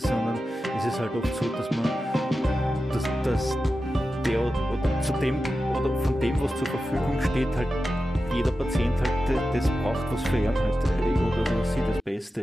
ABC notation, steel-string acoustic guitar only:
X:1
M:4/4
L:1/16
Q:"Swing 16ths" 1/4=100
K:Cdor
V:1 name="Steel-string acoustic guitar"
[C,G,CEG]2 [G,CEG]2 [C,G,CEG]2 [G,CEG] [CEG]2 [CEG] [G,CEG]2 [C,G,CEG]3 [CEG] | [C,E,G,CDG]2 [G,CDG] [G,CDG] [C,E,G,CDG]4- [C,E,G,CDG] [G,CDG] [G,CDG] [G,CDG] [C,E,G,CDG]2 [G,CDG] [G,CDG] | [C,E,G,CDG]2 [G,CDG] [G,CDG] [C,E,G,CDG]4- [C,E,G,CDG] [G,CDG] [G,CDG] [G,CDG] [C,G,CDG]2 [F,CEA] [CEA] | [F,CEA]2 [F,CEA] [CEA] [F,CEA]4- [F,CEA] [CEA] [F,CEA]2 [F,CEA]2 [F,CEA] [CEA] |
[F,CEA]2 [F,CEA] [CEA] [F,CEA]4 [F,CEA] [CEA] [F,CEA]2 [F,CEA]2 [F,CEA] [CEA] |]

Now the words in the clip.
sondern es ist halt oft so, dass man, dass, dass der oder zu dem oder von dem, was zur Verfügung steht, halt jeder Patient halt das braucht, was für ihn halt äh, oder, oder sie das Beste